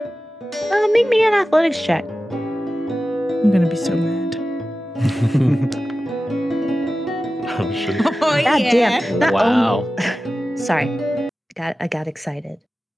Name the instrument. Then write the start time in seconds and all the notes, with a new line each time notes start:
steel-string acoustic guitar
Already playing: E4
0.05 E2
0.41 B3
0.52 D4
0.61 E2 G#4
0.97 G#3
1.18 E2
1.53 D4
1.74 F#2
2.09 G#2
2.30 A2 E3 C#4 E4 G4
2.67 E4
2.87 A2 B3
3.29 E4
3.44 A2
3.65 E4
3.82 C#4
3.86 E4
4.02 A2 C#4
4.38 C#4
4.60 A2
4.95 C#4
5.15 A2 G4
5.51 C#4
5.70 A2 C#4
6.06 E3 B3
6.27 A2 C#4
6.50 E4
6.62 C#4
6.68 C#4
6.82 E2
6.87 E4
7.07 F#4
7.24 E4
7.39 E2 F#4
7.62 E4
7.76 G#3
7.97 E2
8.33 D4
8.53 E2 G#4
8.89 B3
8.99 D4
9.10 B2 F#3 B3 A4
9.67 B2 A4
10.04 B3
10.25 B2 C#4
10.59 B3
10.79 B2 C#4
10.99 D4
11.15 B3 C#4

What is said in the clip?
Uh, make me an athletics check. I'm gonna be so mad. oh shit! Oh God damn. Not wow. Sorry, got I got excited.